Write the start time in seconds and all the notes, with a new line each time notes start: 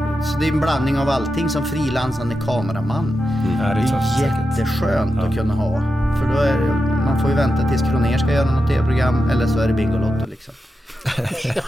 Already playing: D2 A2 D4
0.66 D4
3.18 C4
5.72 D4
7.01 C4
8.26 A#3
9.55 A3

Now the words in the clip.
Så det är en blandning av allting som frilansande kameraman. Ja, det är Det är tufft jätteskönt att kunna ha. För då är det, man får ju vänta tills Kroner ska göra något tv-program eller så är det Bingolotto liksom.